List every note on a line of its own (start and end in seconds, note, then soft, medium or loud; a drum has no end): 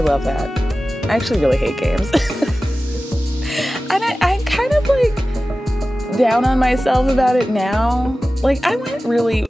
0.00 2.58 C#4 medium
0.06 0.45 F#1 loud
0.06 2.60 E3 medium
0.06 2.60 G#3 medium
0.06 0.52 A#3 medium
0.06 0.52 E4 medium
0.06 2.60 F#4 medium
0.06 0.52 F#4 medium
0.06 0.73 F#4 loud
0.06 0.52 G#4 loud
0.06 kick loud
0.06 cross-stick medium
0.06 hi-hat pedal medium
0.06 low conga medium
0.06 shaker medium
0.24 0.36 E4 medium
0.24 0.35 C#5 medium
0.24 shaker medium
0.38 0.53 F#4 medium
0.38 0.52 D#5 medium
0.38 shaker medium
0.56 0.91 F#1 loud
0.56 0.78 A#3 medium
0.56 0.78 E4 medium
0.56 0.78 F#4 medium
0.56 0.78 G#4 medium
0.56 cross-stick loud
0.56 low bongo medium
0.56 shaker medium
0.70 0.84 F#4 medium
0.70 1.03 C#5 loud
0.70 0.84 D#5 medium
0.70 kick loud
0.70 high bongo medium
0.70 shaker medium
0.89 shaker medium
1.02 1.26 A#3 medium
1.02 1.26 E4 medium
1.02 1.16 E4 medium
1.02 1.26 F#4 medium
1.02 1.26 G#4 medium
1.02 1.37 A#4 loud
1.02 1.16 C#5 medium
1.02 mid tom loud
1.02 open hi-hat medium
1.20 cross-stick medium
1.20 mid tom loud
1.20 shaker medium
1.33 2.01 G#4 loud
1.33 kick loud
1.33 hi-hat pedal medium
1.33 low conga medium
1.33 shaker medium
1.52 1.63 E1 loud
1.52 shaker medium
1.66 1.80 C#4 medium
1.66 1.80 A#4 medium
1.66 low bongo medium
1.66 low conga medium
1.66 shaker medium
1.84 1.95 E1 medium
1.84 shaker soft
1.98 2.49 A#4 medium
1.98 kick medium
1.98 cross-stick medium
1.98 high bongo medium
1.98 shaker medium
2.16 2.27 F#1 loud
2.16 2.27 B3 medium
2.16 2.27 G#4 medium
2.16 shaker medium
2.30 2.54 A#3 medium
2.30 2.44 B3 medium
2.30 2.54 E4 medium
2.30 2.54 F#4 medium
2.30 2.54 G#4 medium
2.30 2.44 G#4 medium
2.30 cross-stick loud
2.30 open hi-hat medium
2.30 high bongo medium
2.30 shaker medium
2.48 2.59 A#1 medium
2.48 high bongo medium
2.48 low bongo medium
2.48 shaker soft
2.62 3.00 B1 loud
2.62 5.15 C#3 medium
2.62 3.07 B3 medium
2.62 5.15 B3 medium
2.62 3.07 C#4 medium
2.62 5.15 D#4 medium
2.62 3.07 D#4 medium
2.62 2.76 F#4 medium
2.62 5.15 A#4 medium
2.62 3.08 A#4 medium
2.62 3.86 A#4 loud
2.62 2.75 D#5 medium
2.62 cross-stick medium
2.62 downlifter medium
2.62 shaker medium
2.79 shaker soft
2.94 3.08 D#4 medium
2.94 3.07 B4 medium
3.11 3.47 B1 loud
3.11 3.33 B3 medium
3.11 3.33 C#4 medium
3.11 3.33 D#4 medium
3.11 3.23 E4 medium
3.11 3.34 A#4 medium
3.11 3.22 C#5 medium
3.11 shaker medium
3.26 shaker medium
3.44 shaker medium
3.58 3.81 B3 medium
3.58 3.81 C#4 medium
3.58 3.82 D#4 medium
3.58 3.72 F#4 medium
3.58 3.82 A#4 medium
3.58 3.71 D#5 medium
3.75 cross-stick medium
3.75 shaker medium
3.89 shaker medium
4.07 4.19 E4 medium
4.07 4.18 C#5 medium
4.07 shaker medium
4.22 4.59 A#1 medium
4.22 4.35 D#4 medium
4.22 4.35 B4 medium
4.22 shaker soft
4.39 shaker soft
4.53 4.67 F#4 medium
4.53 6.48 G#4 loud
4.53 4.67 C#5 medium
4.53 cross-stick medium
4.53 shaker medium
4.71 4.96 G#1 medium
4.71 shaker medium
4.85 4.99 D#4 medium
4.85 4.99 B4 medium
4.85 cross-stick loud
4.85 shaker soft
5.03 5.14 E1 medium
5.03 shaker soft
5.17 5.55 F#1 loud
5.17 7.70 E3 medium
5.17 7.70 G#3 medium
5.17 5.63 A#3 medium
5.17 7.70 A#3 medium
5.17 5.63 E4 medium
5.17 7.70 F#4 medium
5.17 5.63 F#4 medium
5.17 5.63 G#4 loud
5.17 cross-stick medium
5.17 shaker medium
5.35 5.46 E4 medium
5.35 5.46 C#5 medium
5.35 shaker soft
5.50 5.63 F#4 medium
5.50 5.63 D#5 medium
5.67 6.02 F#1 medium
5.67 5.89 A#3 medium
5.67 5.89 E4 medium
5.67 5.89 F#4 medium
5.67 5.89 G#4 medium
5.67 shaker medium
5.81 5.95 F#4 medium
5.81 5.95 D#5 medium
5.81 shaker medium
6.00 shaker medium
6.13 6.37 A#3 medium
6.13 6.37 E4 medium
6.13 6.27 E4 medium
6.13 6.37 F#4 medium
6.13 6.37 G#4 medium
6.13 6.26 C#5 medium
6.13 shaker soft
6.31 cross-stick medium
6.31 shaker medium
6.44 6.83 E1 loud
6.44 7.41 F#4 loud
6.44 shaker medium
6.63 shaker medium
6.78 6.91 C#4 medium
6.78 6.90 A#4 medium
6.94 7.19 E1 medium
6.94 shaker soft
7.09 cross-stick medium
7.09 shaker medium
7.27 7.38 B3 medium
7.27 7.38 G#4 medium
7.27 shaker medium
7.41 7.64 A#3 medium
7.41 7.55 B3 medium
7.41 7.64 E4 medium
7.41 7.64 F#4 medium
7.41 7.65 G#4 medium
7.41 7.54 G#4 medium
7.41 cross-stick loud
7.59 shaker soft
7.72 8.10 B1 loud
7.72 9.46 C#3 medium
7.72 8.18 B3 medium
7.72 9.46 B3 medium
7.72 8.18 C#4 medium
7.72 8.18 D#4 medium
7.72 9.46 D#4 medium
7.72 7.87 F#4 medium
7.72 8.18 A#4 loud
7.72 9.46 A#4 medium
7.72 7.86 D#5 medium
7.72 cross-stick medium
7.72 shaker medium
7.90 shaker soft
8.05 8.18 D#4 medium
8.05 8.18 B4 medium
8.22 8.57 B1 loud
8.22 8.44 B3 medium
8.22 8.44 C#4 medium
8.22 8.44 D#4 medium
8.22 8.34 E4 medium
8.22 8.44 A#4 medium
8.22 8.33 C#5 medium
8.22 shaker medium
8.37 shaker medium
8.55 shaker medium
8.68 8.92 B3 medium
8.68 8.92 C#4 medium
8.68 8.92 D#4 medium
8.68 8.82 F#4 medium
8.68 8.92 A#4 medium
8.68 8.82 D#5 medium
8.68 shaker soft
8.86 cross-stick medium
8.86 shaker medium
9.00 shaker medium
9.18 9.29 E4 medium
9.18 9.29 C#5 medium
9.18 shaker medium
9.32 9.46 A#1 medium
9.32 9.46 D#4 medium
9.32 9.46 B4 medium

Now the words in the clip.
love that. I actually really hate games. and I, I'm kind of like down on myself about it now. Like, I went really